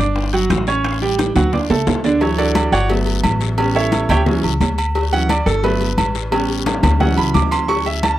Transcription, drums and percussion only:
0.16 high bongo, high conga, long guiro
0.33 high conga, high timbale
0.50 high bongo, low bongo, high conga, high timbale, short guiro
0.67 high conga, short guiro
0.84 high bongo, high conga, high timbale, long guiro
1.02 high bongo, high conga
1.18 high bongo, high conga, high timbale, short guiro
1.36 high bongo, low conga, high timbale, short guiro
1.53 high bongo, high conga, low conga, long guiro
1.70 high conga, low timbale
1.87 high bongo, low bongo, high conga, low timbale, short guiro
2.04 high bongo, high conga, low timbale, short guiro
2.21 cowbell, high conga, low agogo, long guiro
2.38 high conga, low agogo
2.55 cowbell, high conga, low agogo, short guiro
2.73 cowbell, short guiro
2.90 cowbell, high conga, low agogo, long guiro
3.06 high conga, low agogo
3.23 cowbell, high conga, low agogo, short guiro
3.41 cowbell, high conga, short guiro
3.58 cowbell, high conga, low agogo, long guiro
3.75 high conga
3.92 cowbell, high conga, low agogo, short guiro
4.09 cowbell, low conga, low agogo, short guiro
4.26 cowbell, high conga, low conga, long guiro
4.44 high conga, low agogo
4.61 cowbell, high conga, low timbale, low agogo, short guiro
4.78 high conga, low agogo, short guiro
4.95 cowbell, high conga, low agogo, long guiro
5.12 high conga, low agogo
5.29 cowbell, high conga, low agogo, short guiro
5.47 cowbell, short guiro
5.64 cowbell, high conga, low agogo, long guiro
5.80 high conga, low agogo
5.98 cowbell, high conga, low agogo, short guiro
6.15 cowbell, high conga, short guiro
6.32 cowbell, high conga, low agogo, long guiro
6.49 high conga
6.66 cowbell, high bongo, high conga, low agogo, short guiro
6.83 cowbell, high bongo, low conga, low agogo, short guiro
7.00 cowbell, low bongo, high conga, low conga, long guiro
7.17 high conga, low agogo
7.34 cowbell, low bongo, high conga, low agogo, short guiro
7.51 low bongo, high conga, low agogo, short guiro
7.69 cowbell, high conga, low agogo, long guiro
7.86 high conga, low agogo
8.03 cowbell, high conga, low agogo, short guiro

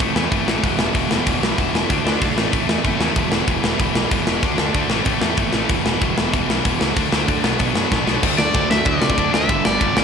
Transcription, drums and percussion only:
0.00 kick
0.16 snare
0.32 kick, open hi-hat
0.48 snare
0.64 kick, open hi-hat
0.79 snare
0.95 kick, open hi-hat
1.11 snare
1.27 kick, open hi-hat
1.43 snare
1.58 kick, open hi-hat
1.75 snare
1.90 kick, open hi-hat
2.07 snare
2.22 kick, open hi-hat
2.38 snare
2.53 kick, open hi-hat
2.69 snare
2.85 kick, open hi-hat
3.01 snare
3.16 kick, open hi-hat
3.32 snare
3.48 kick, open hi-hat
3.64 snare
3.80 kick, open hi-hat
3.95 snare
4.11 kick, open hi-hat
4.27 snare
4.43 kick, open hi-hat
4.58 snare
4.74 kick, open hi-hat
4.90 snare
5.05 kick, open hi-hat
5.21 snare
5.37 kick, open hi-hat
5.53 snare
5.69 kick, open hi-hat
5.86 snare
6.02 kick, open hi-hat
6.18 snare
6.34 kick, open hi-hat
6.50 snare
6.65 kick, open hi-hat
6.81 snare
6.97 kick, open hi-hat
7.12 snare
7.28 kick, open hi-hat
7.44 snare
7.59 kick, open hi-hat
7.75 snare
7.92 kick, snare
8.07 snare
8.23 kick, crash
8.38 snare
8.54 kick, ride
8.71 snare
8.85 kick, ride
9.02 snare
9.10 kick
9.18 kick, ride
9.34 snare
9.49 kick, ride
9.65 snare
9.81 kick, ride
9.97 snare

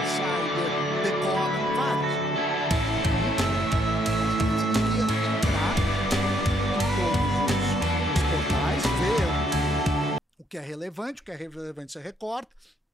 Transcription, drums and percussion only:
2.71 kick, ride
3.05 kick, ride
3.38 snare, ride
3.72 kick, ride
4.06 ride
4.40 kick, ride
4.74 snare, ride
5.09 ride
5.43 kick, ride
5.77 kick, ride
6.11 snare, ride
6.46 kick, ride
6.80 ride
7.14 kick, snare, ride
7.48 snare, ride
7.82 ride
8.16 kick, ride
8.50 kick, ride
8.84 snare, ride
9.18 kick, ride
9.52 ride
9.86 kick, ride

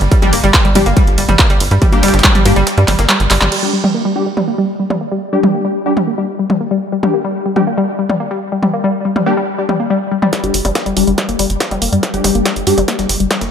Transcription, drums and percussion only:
0.01 closed hi-hat
0.12 kick, closed hi-hat, ride
0.22 closed hi-hat, mid tom
0.33 open hi-hat, ride
0.44 closed hi-hat
0.54 kick, snare, clap, closed hi-hat, ride
0.65 closed hi-hat
0.75 closed hi-hat, open hi-hat, mid tom, ride
0.86 closed hi-hat
0.97 kick, closed hi-hat, ride
1.07 closed hi-hat
1.18 closed hi-hat, open hi-hat, ride
1.29 closed hi-hat, mid tom
1.39 kick, snare, clap, closed hi-hat, ride
1.50 closed hi-hat
1.60 closed hi-hat, open hi-hat, ride
1.71 closed hi-hat
1.82 kick, closed hi-hat, mid tom, ride
1.92 closed hi-hat
2.03 snare, closed hi-hat, open hi-hat, ride
2.08 snare, closed hi-hat
2.14 snare, closed hi-hat
2.19 snare, closed hi-hat
2.24 kick, snare, clap, closed hi-hat, ride
2.35 closed hi-hat, mid tom
2.45 snare, closed hi-hat, open hi-hat, ride
2.56 closed hi-hat
2.67 snare, closed hi-hat, ride
2.78 closed hi-hat
2.88 clap, closed hi-hat, open hi-hat, mid tom, ride
2.99 snare, closed hi-hat
3.09 clap, closed hi-hat, ride
3.20 closed hi-hat
3.31 snare, clap, closed hi-hat, open hi-hat, ride
3.41 clap, closed hi-hat, mid tom
3.52 crash
3.84 mid tom
4.37 mid tom
4.90 mid tom
5.43 mid tom
5.97 mid tom
6.50 mid tom
7.03 mid tom
7.56 mid tom
8.10 mid tom
8.63 mid tom
9.16 mid tom
9.69 mid tom
10.22 mid tom
10.33 kick, snare, closed hi-hat
10.44 closed hi-hat
10.54 open hi-hat
10.65 closed hi-hat, mid tom
10.75 kick, snare, closed hi-hat
10.86 closed hi-hat
10.97 closed hi-hat, open hi-hat
11.07 closed hi-hat
11.18 kick, snare, closed hi-hat, mid tom
11.29 closed hi-hat
11.39 closed hi-hat, open hi-hat
11.50 closed hi-hat
11.60 kick, snare, closed hi-hat
11.71 closed hi-hat, mid tom
11.82 closed hi-hat, open hi-hat
11.93 closed hi-hat
12.03 kick, snare, closed hi-hat
12.14 closed hi-hat
12.24 snare, closed hi-hat, open hi-hat, mid tom
12.35 closed hi-hat
12.45 kick, snare, closed hi-hat
12.56 closed hi-hat
12.67 snare, closed hi-hat, open hi-hat
12.78 closed hi-hat, mid tom
12.88 kick, snare, closed hi-hat
12.99 snare, closed hi-hat
13.09 snare, closed hi-hat, open hi-hat
13.20 closed hi-hat
13.31 kick, snare, closed hi-hat, mid tom
13.41 snare, closed hi-hat

